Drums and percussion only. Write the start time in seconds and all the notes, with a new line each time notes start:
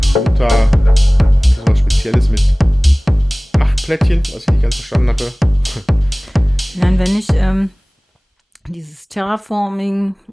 0.03 open hi-hat
0.26 kick
0.50 open hi-hat
0.73 kick
0.96 open hi-hat
1.20 kick
1.43 open hi-hat
1.67 kick
1.90 open hi-hat
2.14 kick
2.37 open hi-hat
2.61 kick
2.84 open hi-hat
3.07 kick
3.31 open hi-hat
3.54 kick
3.78 open hi-hat
4.01 kick
4.25 open hi-hat
4.48 kick
4.72 open hi-hat
4.95 kick
5.18 open hi-hat
5.42 kick
5.65 open hi-hat
5.89 kick
6.12 open hi-hat
6.36 kick
6.59 open hi-hat
6.82 kick
7.06 open hi-hat
7.29 kick